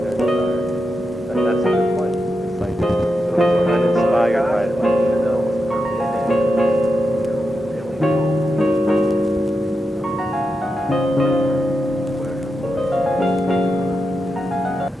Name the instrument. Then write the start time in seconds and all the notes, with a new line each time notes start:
reed electric piano
Already playing: A#3 F4 G#4 C5 C#5
0.19 B3 F#4 A#4 C#5 D5
0.28 D#5
1.35 B3 F#4 A#4 C#5 D#5
1.64 F#3 F#4 G#4 A#4 D#5
1.73 F5
2.80 F3 F4 G#4 C5 D#5
3.38 F3 F4 A4 C5 D#5
3.66 F3 F4 A4 C5 D#5
3.95 A#3 F4 G#4 C5 C#5
4.82 A#3 F4 G#4 C5 C#5
5.70 A#5 C#6
5.85 A#5
6.00 F5 G#5
6.14 C#5 F5
6.28 A#3 F4 G#4 C5 C#5
6.57 A#3 F4 G#4 C5 C#5
8.00 D#3 D#4 F4 G4 C#5
8.58 G#3 D#4 F#4 A#4 C#5
8.87 G#3 D#4 F#4 A#4 C#5
10.04 A#5 C#6
10.19 F#5 A#5
10.33 F5 G#5
10.62 D#5 F#5
10.76 F5 G#5
10.89 C#3 C#4 F4 C5 D#5
11.17 C#3 C#4 D#4 C5 D#5
11.25 F4
12.63 A#4 C#5
12.77 C5 D#5
12.92 C#5 F5
13.06 F5 G#5
13.19 F#3 C#4 G#4 A#4 F5
13.47 F#3 C#4 G#4 A#4 F5
14.36 F#5 A#5
14.51 F5 G#5
14.65 D#5 F#5
14.80 C#5 F5